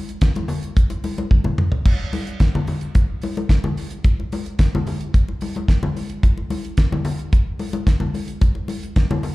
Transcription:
0.09 closed hi-hat
0.21 kick, snare, closed hi-hat, muted conga
0.35 closed hi-hat, muted conga, high conga
0.48 open hi-hat, low conga
0.63 closed hi-hat
0.77 kick, closed hi-hat
0.90 closed hi-hat, muted conga
1.04 open hi-hat, high conga
1.18 closed hi-hat, high conga
1.31 kick, high tom
1.44 mid tom, high conga, low conga
1.58 mid tom, high conga
1.72 floor tom
1.85 kick, crash, muted conga
2.13 open hi-hat, high conga
2.27 closed hi-hat
2.40 kick, snare, closed hi-hat, muted conga
2.55 high conga, low conga
2.67 open hi-hat, low conga
2.81 closed hi-hat
2.95 kick, closed hi-hat, muted conga
3.22 open hi-hat, high conga
3.35 closed hi-hat, high conga
3.49 kick, snare, closed hi-hat
3.64 high conga, low conga
3.77 open hi-hat, high conga
3.90 closed hi-hat
4.04 kick, closed hi-hat, muted conga
4.20 muted conga
4.32 open hi-hat, high conga
4.46 closed hi-hat
4.59 kick, snare, closed hi-hat
4.75 muted conga, high conga, low conga
4.87 open hi-hat, low conga
5.01 closed hi-hat
5.14 kick, closed hi-hat
5.28 muted conga
5.41 open hi-hat, high conga
5.55 closed hi-hat, high conga
5.68 kick, snare, closed hi-hat
5.83 muted conga, high conga, low conga
5.96 open hi-hat, high conga
6.10 closed hi-hat
6.23 kick, closed hi-hat, muted conga
6.38 muted conga
6.50 open hi-hat, high conga
6.65 closed hi-hat
6.77 kick, snare, closed hi-hat, muted conga
6.92 muted conga, high conga, low conga
7.05 open hi-hat, low conga
7.19 closed hi-hat
7.33 kick, closed hi-hat
7.59 open hi-hat, high conga
7.73 closed hi-hat, high conga
7.87 kick, snare, closed hi-hat
8.00 high conga, low conga
8.14 open hi-hat, high conga
8.28 closed hi-hat
8.41 kick, closed hi-hat, muted conga
8.55 muted conga
8.68 open hi-hat, high conga
8.83 closed hi-hat
8.96 kick, snare, closed hi-hat, muted conga
9.11 muted conga, high conga, low conga
9.23 open hi-hat, low conga

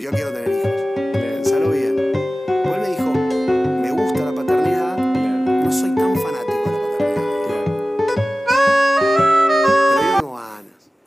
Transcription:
0.12 A2 C#5
0.46 G4
0.64 A2 C#5
0.96 C#4
1.13 A2 C#5
1.46 G4
1.65 A2
1.97 C#5
2.13 D3 C5
2.48 F#4
2.64 D3 C5
2.98 C4
3.14 D3 A4
3.30 C5
3.48 F#4
3.64 D3
3.97 A4
4.14 D3 C5
4.48 F#4
4.64 D3 C5
4.98 C4
5.14 D3 C5
5.46 F#4
5.64 D3
5.97 A4
6.15 E3 B4
6.48 G#4
6.65 E3 B4
7.00 D4
7.16 E3 B4
7.49 G#4
7.66 E3
7.99 A4
8.08 B4
8.16 A2 C#5
8.48 C#4 C#5
8.67 A3
8.98 G4 D#5
9.16 E3 C#5 E5
9.49 D#5
9.65 A3 C#5
9.97 C#4 A4
10.15 G4

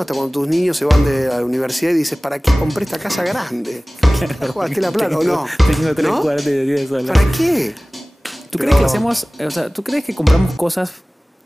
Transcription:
0.13 closed hi-hat
0.52 closed hi-hat
0.74 closed hi-hat
0.91 kick, cross-stick, closed hi-hat
1.13 closed hi-hat
1.30 closed hi-hat
1.52 closed hi-hat
1.69 closed hi-hat
2.08 closed hi-hat
2.47 kick, cross-stick, closed hi-hat
2.69 closed hi-hat
2.86 closed hi-hat
3.09 cross-stick, closed hi-hat
3.25 closed hi-hat
3.64 closed hi-hat
3.87 closed hi-hat
4.03 kick, cross-stick, closed hi-hat
4.26 closed hi-hat
4.43 closed hi-hat
4.65 closed hi-hat
4.82 closed hi-hat
5.20 closed hi-hat
5.59 kick, cross-stick, closed hi-hat
5.82 closed hi-hat
5.99 closed hi-hat
6.21 closed hi-hat
6.38 closed hi-hat
6.76 closed hi-hat
6.98 closed hi-hat
7.15 kick, cross-stick, closed hi-hat
7.38 closed hi-hat
7.55 closed hi-hat
7.77 closed hi-hat
7.93 closed hi-hat
8.32 closed hi-hat
8.71 kick, cross-stick, closed hi-hat
8.94 closed hi-hat
9.10 closed hi-hat
9.33 closed hi-hat
9.49 closed hi-hat
9.88 closed hi-hat
10.10 closed hi-hat
10.26 kick, cross-stick, closed hi-hat
10.49 closed hi-hat

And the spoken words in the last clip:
Hasta cuando tus niños se van de la universidad y dices, ¿para qué compré esta casa grande? ¿Ya jugaste la plata o no? Tengo tres ¿No? cuartos de día sola. ¿Para qué? ¿Tú crees que lo hacemos, o sea, tú crees que compramos cosas